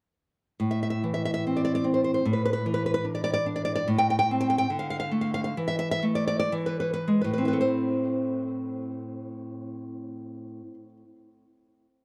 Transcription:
0.60 2.21 A2 medium
0.71 0.82 E5 medium
0.83 0.89 E5 medium
0.90 1.02 E5 medium
1.04 2.25 E3 soft
1.14 1.24 E5 medium
1.25 1.33 E5 medium
1.34 1.44 E5 medium
1.47 1.83 C4 soft
1.57 1.63 D5 medium
1.65 1.74 D5 medium
1.75 1.85 D5 medium
1.84 2.26 C4 soft
1.94 2.03 C5 soft
2.04 2.13 C5 medium
2.14 2.25 C5 medium
2.25 3.85 A2 medium
2.33 2.44 B4 medium
2.45 2.52 B4 medium
2.53 2.65 B4 medium
2.66 3.87 E3 soft
2.74 2.85 B4 medium
2.86 2.93 B4 medium
2.94 3.05 B4 medium
3.05 3.45 D4 soft
3.15 3.23 D5 medium
3.24 3.32 D5 medium
3.34 3.46 D5 medium
3.46 3.89 D4 medium
3.56 3.64 D5 medium
3.65 3.74 D5 medium
3.75 3.88 D5 medium
3.88 4.67 A2 medium
3.98 4.09 G5 medium
4.10 4.18 G5 medium
4.19 4.29 G5 loud
4.31 4.67 C4 medium
4.41 4.49 G5 medium
4.50 4.57 G5 loud
4.58 4.69 G5 loud
4.70 5.54 D3 medium
4.79 4.89 F5 medium
4.90 4.98 F5 medium
5.00 5.11 F5 medium
5.12 5.52 A3 soft
5.21 5.33 F5 medium
5.34 5.43 F5 medium
5.44 5.56 F5 medium
5.57 6.51 E3 medium
5.68 5.78 E5 medium
5.79 5.90 E5 medium
5.91 6.04 E5 loud
6.03 6.50 A3 medium
6.15 6.26 D5 medium
6.27 6.38 D5 medium
6.40 6.53 D5 medium
6.52 7.61 E3 medium
6.66 6.79 B4 medium
6.80 6.92 B4 medium
6.94 7.08 B4 medium
7.08 7.24 G#3 soft
7.21 10.60 A2 medium
7.21 7.32 B4 medium
7.33 7.47 B4 medium
7.38 10.74 C4 medium
7.45 10.81 E4 medium
7.45 7.60 B4 medium
7.53 10.89 A4 medium
7.61 10.97 C5 medium

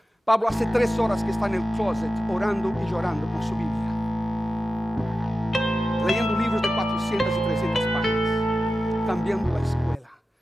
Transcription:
0.50 2.70 A1 soft
2.74 4.94 A1 medium
4.98 7.17 A1 medium
5.55 6.09 C5 medium
6.09 6.63 E5 medium
6.64 7.20 D5 medium
7.20 9.40 A1 medium
7.20 7.72 C5 medium
7.76 8.02 B4 medium
8.04 9.12 A4 medium
9.44 9.95 E1 medium

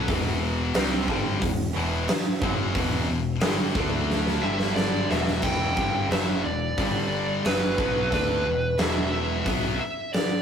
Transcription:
0.08 0.71 E1 medium
0.08 0.74 E2 medium
0.08 0.75 B2 loud
0.08 0.75 E3 loud
0.08 kick loud
0.08 open hi-hat medium
0.74 1.06 C2 loud
0.74 1.08 C3 medium
0.74 1.08 G3 loud
0.74 1.08 C4 medium
0.74 snare loud
0.74 open hi-hat medium
1.08 1.40 G1 loud
1.08 1.41 G2 medium
1.08 1.41 D3 medium
1.08 1.42 G3 loud
1.08 kick medium
1.42 1.73 E1 medium
1.42 1.69 E2 medium
1.42 1.69 B2 medium
1.42 kick medium
1.42 open hi-hat medium
1.76 2.07 E1 medium
1.76 2.08 E2 medium
1.76 2.08 B2 loud
1.76 2.09 E3 loud
2.08 muted picked electric bass stroke soft
2.08 muted distorted electric guitar stroke medium
2.08 snare loud
2.08 open hi-hat medium
2.42 2.73 F#1 medium
2.42 2.75 F#2 medium
2.42 2.76 C#3 medium
2.42 2.76 F#3 medium
2.42 kick loud
2.75 3.07 E1 medium
2.75 3.09 E2 medium
2.75 3.09 B2 loud
2.75 3.09 E3 loud
2.75 kick loud
2.75 open hi-hat medium
3.09 3.40 E1 medium
3.09 3.37 E2 medium
3.09 3.37 B2 medium
3.41 3.74 G1 loud
3.41 snare loud
3.41 open hi-hat medium
3.45 3.76 G2 medium
3.45 3.76 D3 medium
3.45 3.77 G3 loud
3.75 4.39 D2 loud
3.75 4.43 D3 medium
3.75 4.43 A3 loud
3.75 4.43 D4 loud
3.75 kick loud
4.10 snare medium
4.27 snare medium
4.43 5.06 G1 medium
4.43 5.09 G2 medium
4.43 5.10 D3 medium
4.43 5.10 G3 medium
4.43 4.74 E5 loud
4.59 snare medium
4.75 5.10 D5 loud
4.75 snare medium
5.11 5.42 E1 medium
5.11 5.43 E2 medium
5.11 5.43 B2 loud
5.11 5.43 E3 medium
5.11 5.45 E5 medium
5.11 snare medium
5.27 snare medium
5.42 5.74 E1 medium
5.42 5.77 E2 medium
5.42 5.77 B2 medium
5.42 6.06 G5 loud
5.42 kick medium
5.42 crash loud
5.46 5.77 E3 medium
5.77 6.08 G1 medium
5.77 6.10 G2 medium
5.77 6.11 D3 medium
5.77 6.11 G3 medium
5.77 kick loud
6.08 6.42 F#1 medium
6.08 6.42 F#2 medium
6.08 6.42 C#3 medium
6.08 6.43 E5 loud
6.08 snare loud
6.08 open hi-hat soft
6.13 6.44 F#2 medium
6.13 6.45 C#3 medium
6.13 6.44 F#3 medium
6.45 6.76 E1 medium
6.45 6.71 E2 medium
6.45 6.71 B2 medium
6.45 7.48 D5 medium
6.78 7.41 G1 medium
6.78 7.44 G2 medium
6.78 7.44 D3 medium
6.78 7.45 G3 medium
6.78 kick loud
6.78 open hi-hat medium
7.45 7.76 F#1 medium
7.45 7.78 F#2 medium
7.45 7.78 C#3 medium
7.45 7.79 F#3 loud
7.45 8.13 B4 medium
7.45 snare loud
7.45 open hi-hat medium
7.78 8.09 B1 medium
7.78 8.11 B2 medium
7.78 8.12 F#3 medium
7.78 8.12 B3 medium
7.78 kick medium
8.12 8.43 D2 medium
8.12 8.45 D3 medium
8.12 8.45 A3 medium
8.12 8.46 D4 loud
8.12 8.82 B4 medium
8.12 kick medium
8.12 open hi-hat medium
8.47 8.77 E1 medium
8.47 8.73 E2 medium
8.47 8.73 B2 medium
8.78 9.42 E1 medium
8.78 9.45 E2 medium
8.78 9.45 B2 medium
8.78 9.46 E3 loud
8.78 9.12 E5 loud
8.78 snare loud
8.78 open hi-hat medium
9.13 9.79 E5 medium
9.46 9.77 B1 medium
9.46 9.79 B2 medium
9.46 9.79 F#3 loud
9.46 9.80 B3 loud
9.46 kick loud
9.46 open hi-hat medium
9.80 10.13 E5 medium
10.13 10.41 D5 medium
10.13 snare loud
10.13 open hi-hat medium

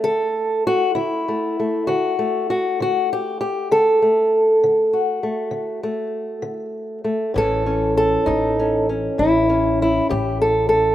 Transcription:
0.00 1.28 A3 soft
0.00 0.65 A4 loud
0.04 0.59 D3 medium
0.67 0.95 F#4 loud
0.95 1.51 D3 medium
0.95 1.87 E4 medium
1.28 1.59 A3 soft
1.60 2.18 A3 soft
1.87 2.43 D3 medium
1.87 2.48 F#4 medium
2.19 4.02 A3 soft
2.50 2.79 F#4 medium
2.80 3.34 D3 medium
2.80 3.11 F#4 medium
3.13 3.39 G4 medium
3.41 3.70 G4 medium
3.71 4.25 D3 medium
3.71 5.00 A4 medium
4.02 5.23 A3 soft
4.64 5.17 D3 medium
4.93 7.32 F#4 soft
5.23 5.83 A3 soft
5.51 6.06 D3 medium
5.83 7.04 A3 medium
6.42 6.98 D3 medium
7.04 7.35 A3 soft
7.34 8.16 A1 medium
7.34 7.89 A2 medium
7.34 10.94 E3 medium
7.34 7.66 C#4 soft
7.34 7.96 A4 loud
7.66 8.59 C#4 soft
7.97 8.88 A4 loud
8.26 9.07 A1 medium
8.26 8.82 A2 medium
8.26 8.87 D#4 medium
8.59 8.89 C#4 soft
8.89 9.48 C#4 soft
9.18 9.99 A1 medium
9.18 9.73 A2 medium
9.18 9.79 E4 medium
9.50 10.94 C#4 soft
9.82 10.10 E4 medium
10.09 10.90 A1 loud
10.09 10.64 A2 medium
10.09 10.40 G4 medium
10.42 10.68 A4 medium
10.69 10.94 A4 medium

